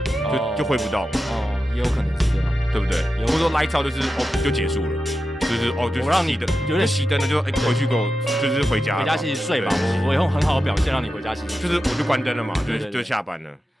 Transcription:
0.05 1.10 D2 medium
0.05 4.31 G4 medium
0.05 4.31 A#4 medium
0.05 4.31 D5 medium
0.05 1.44 D5 medium
0.05 4.31 F5 medium
0.05 kick loud
0.05 closed hi-hat medium
0.78 closed hi-hat medium
1.13 2.17 C2 medium
1.13 snare loud
1.13 closed hi-hat medium
1.44 2.18 C5 medium
1.84 kick medium
1.84 closed hi-hat medium
2.20 3.24 A#1 medium
2.20 kick medium
2.20 closed hi-hat medium
2.92 closed hi-hat medium
3.27 4.31 D2 medium
3.27 snare loud
3.27 closed hi-hat medium
4.00 snare soft
4.18 snare medium
4.32 5.38 D#2 medium
4.32 8.58 C#4 medium
4.32 8.58 D#4 medium
4.32 8.58 G4 medium
4.32 5.45 G4 medium
4.32 8.58 A#4 medium
4.32 kick loud
4.32 closed hi-hat medium
5.05 closed hi-hat soft
5.41 6.45 F2 medium
5.41 6.09 A#4 medium
5.41 snare loud
5.41 closed hi-hat medium
6.12 closed hi-hat medium
6.47 7.52 G2 medium
6.47 7.22 C5 medium
6.47 kick loud
6.47 closed hi-hat medium
7.19 7.28 A#4 medium
7.19 closed hi-hat medium
7.54 8.60 A#2 medium
7.54 7.88 C5 medium
7.54 snare loud
7.54 closed hi-hat medium
7.91 8.26 C5 medium
8.26 8.60 C#5 medium
8.26 snare soft
8.26 closed hi-hat medium
8.61 9.67 A2 medium
8.61 8.98 C#4 medium
8.61 8.97 D#4 medium
8.61 8.99 E4 medium
8.61 8.99 G4 medium
8.61 9.72 C5 medium
8.61 kick medium
8.61 closed hi-hat medium
8.98 12.85 D4 medium
8.98 12.85 D#4 medium
8.98 12.85 F#4 medium
8.98 12.85 C5 medium
9.34 closed hi-hat medium
9.70 10.74 F#2 medium
9.70 11.80 A4 medium
9.70 snare loud
9.70 closed hi-hat medium
10.41 kick medium
10.41 closed hi-hat medium
10.77 11.81 D2 medium
10.77 kick loud
10.77 closed hi-hat medium
11.49 closed hi-hat medium
11.84 12.85 A2 medium
11.84 snare medium
11.84 closed hi-hat medium
12.55 kick medium
12.55 closed hi-hat medium

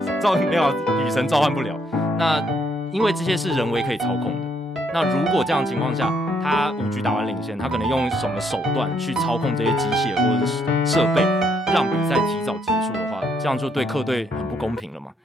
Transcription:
0.00 0.20 G3 medium
0.00 0.21 B3 medium
0.00 0.21 D4 medium
0.07 0.33 C#5 medium
0.07 0.31 E5 medium
0.34 0.73 G3 medium
0.34 0.73 B3 medium
0.34 0.73 D4 medium
0.34 0.48 D5 medium
0.47 0.61 C#5 medium
0.62 0.87 G4 medium
0.62 0.85 B4 medium
0.87 1.39 A2 medium
0.87 1.37 E4 medium
0.87 1.40 B4 medium
1.40 1.79 E3 soft
1.40 1.79 D4 medium
1.40 1.93 E4 medium
1.40 1.88 A4 medium
1.93 2.45 A2 medium
1.93 2.43 E3 medium
1.93 2.43 C#4 medium
1.93 2.43 E4 medium
2.20 2.34 E5 medium
2.33 2.47 G5 medium
2.48 2.85 D3 medium
2.48 3.47 D4 soft
2.48 2.99 F#5 medium
3.00 3.25 E3 soft
3.00 3.31 B5 medium
3.26 3.50 D3 medium
3.50 3.88 C#3 medium
3.50 3.73 A5 medium
3.76 3.91 G5 medium
4.00 4.25 B2 medium
4.00 5.48 D4 soft
4.00 4.72 F#5 medium
4.26 4.81 D3 soft
4.76 4.89 E5 medium
4.89 5.02 C#5 medium
5.02 5.38 F#3 medium
5.02 5.24 D5 medium
5.26 5.39 F#5 medium
5.39 5.52 A5 medium
5.51 5.76 G3 medium
5.51 6.49 E4 soft
5.51 5.97 G5 medium
5.77 6.00 D3 medium
6.02 6.26 E3 medium
6.02 6.53 C#6 medium
6.27 6.52 F#3 medium
6.51 6.78 G#3 medium
6.51 7.05 B5 medium
6.80 7.05 G#2 medium
7.05 7.43 A2 soft
7.05 7.48 C#4 soft
7.05 7.48 E4 soft
7.05 7.45 A5 medium
7.59 7.95 E2 medium
7.71 7.84 B5 medium
7.84 7.97 A5 medium
7.97 8.10 G5 medium
8.11 8.49 A1 medium
8.11 8.24 F#5 medium
8.24 8.37 D5 medium
8.37 8.50 E5 medium
8.51 8.63 G5 medium
8.64 8.89 D3 medium
8.64 9.63 F#4 soft
8.64 9.11 F#5 medium
8.92 9.15 F#3 medium
9.16 9.40 E3 medium
9.16 9.46 B5 loud
9.42 9.66 D3 medium
9.66 10.03 C#3 medium
9.66 9.79 A5 medium
9.78 9.91 F#5 medium
9.92 10.17 G5 loud
10.17 10.41 B2 medium
10.17 11.64 D4 soft
10.17 10.92 F#5 loud
10.41 10.66 C#3 medium
10.67 10.91 D3 medium
10.93 11.17 E3 medium
10.93 11.18 E5 loud
11.17 11.54 F#3 medium
11.17 11.40 D5 loud
11.41 11.67 F#5 loud
11.67 11.92 G3 medium
11.67 12.14 E4 medium
11.67 12.18 G5 loud
11.92 12.16 E3 medium
12.15 12.54 G#3 medium
12.15 12.64 B5 loud
12.68 13.08 A3 medium
12.68 12.84 A5 loud
12.94 13.19 E5 medium
13.22 13.61 D3 medium
13.22 13.66 D4 soft
13.22 13.66 F#4 soft
13.22 14.57 D5 medium
13.77 14.14 A2 medium
14.31 14.68 D2 medium
14.77 14.80 B4 medium

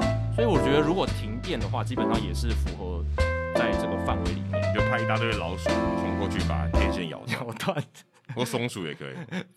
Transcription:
0.01 0.53 A1 medium
0.01 0.09 E5 medium
0.01 kick soft
0.01 snare medium
0.01 hi-hat pedal medium
0.38 0.43 D5 medium
0.54 1.05 E1 medium
0.54 0.87 G3 medium
0.54 0.87 A#3 medium
0.54 0.87 D4 medium
0.54 0.87 E4 medium
0.54 1.56 E5 medium
0.54 brush sweep soft
0.54 kick soft
0.54 snare soft
1.07 1.59 G1 medium
1.07 kick soft
1.07 snare soft
1.07 hi-hat pedal medium
1.43 snare soft
1.60 1.94 A1 medium
1.60 brush sweep soft
1.60 kick soft
1.60 snare soft
1.96 2.12 G3 medium
1.96 2.12 A3 medium
1.96 2.12 C#4 medium
1.96 2.12 E4 medium
1.96 muted upright bass stroke soft
2.13 2.65 C#2 medium
2.13 kick soft
2.13 snare medium
2.13 hi-hat pedal medium
2.50 snare soft
2.66 3.18 D2 medium
2.66 brush sweep soft
2.66 kick soft
2.66 snare soft
3.18 3.71 E2 medium
3.18 3.52 C5 medium
3.18 kick soft
3.18 snare soft
3.18 hi-hat pedal medium
3.55 4.22 F3 medium
3.55 4.22 A3 medium
3.55 4.22 C4 medium
3.55 4.22 E4 medium
3.55 4.21 D5 loud
3.55 snare soft
3.72 4.24 F2 medium
3.72 brush sweep soft
3.72 kick soft
3.72 snare soft
4.09 kick soft
4.25 4.77 G2 medium
4.25 kick soft
4.25 snare medium
4.25 hi-hat pedal medium
4.53 4.62 D#5 medium
4.62 4.68 E5 medium
4.62 snare soft
4.78 5.30 A2 medium
4.78 5.63 C5 loud
4.78 brush sweep soft
4.78 kick soft
4.78 snare soft
4.97 snare soft
5.15 snare soft
5.32 5.83 E2 medium
5.32 kick soft
5.32 snare medium
5.32 hi-hat pedal soft
5.66 6.34 F3 medium
5.66 6.35 A3 medium
5.66 6.35 C4 medium
5.66 6.35 E4 medium
5.66 6.69 D5 medium
5.66 snare medium
5.66 ride medium
5.84 6.36 F2 medium
5.84 brush sweep soft
6.38 6.73 E2 medium
6.38 kick soft
6.38 snare medium
6.38 hi-hat pedal medium
6.73 6.90 D2 loud
6.73 6.89 F3 medium
6.73 6.89 A3 medium
6.73 6.89 C4 medium
6.73 6.89 E4 medium
6.73 6.91 D5 medium
6.73 kick medium
6.73 snare medium
6.73 crash medium

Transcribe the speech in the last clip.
所以我觉得如果停电的话，基本上也是符合在这个范围里面。嗯、就派一大堆老鼠冲过去把电线咬 咬断，或松鼠也可以，